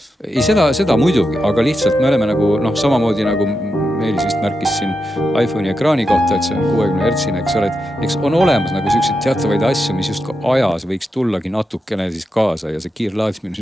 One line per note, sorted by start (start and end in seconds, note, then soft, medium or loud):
0.36 0.87 D#2 soft
0.36 1.36 D#5 medium
0.88 2.28 D#3 soft
0.88 2.28 A#3 soft
0.88 2.28 G4 soft
1.35 1.84 D5 medium
1.82 2.78 C5 medium
2.32 3.23 D#3 soft
2.32 3.23 A#3 soft
2.32 3.23 G4 soft
2.77 3.26 D5 medium
3.24 3.73 A#2 soft
3.24 4.20 D#5 medium
3.73 5.11 D#3 soft
3.73 5.11 A#3 soft
3.73 5.11 G4 soft
4.18 4.67 F5 medium
4.65 6.08 G5 medium
5.16 6.06 D#3 soft
5.16 6.06 A#3 soft
5.16 6.06 G4 soft
6.08 6.55 F2 soft
6.08 7.03 G#5 medium
6.56 7.92 D3 soft
6.56 7.92 A#3 soft
6.56 7.93 A#4 soft
7.00 7.49 D#5 medium
7.46 8.41 F5 medium
7.98 8.85 D3 soft
7.98 8.85 A#3 soft
7.98 8.85 A#4 soft
8.41 8.87 G5 medium
8.87 9.33 A#2 soft
8.87 10.72 G#5 medium
9.35 10.65 D3 soft
9.35 10.65 A#3 soft
9.35 10.65 A#4 soft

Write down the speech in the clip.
ei, seda, seda muidugi, aga lihtsalt me oleme nagu noh, samamoodi nagu Meelis vist märkis siin iPhone'i ekraani kohta, et see on kuuekümne hertsine, eks ole, et eks on olemas nagu siukseid teatavaid asju, mis justkui ajas võiks tullagi natukene siis kaasa ja see kiirlaadimine on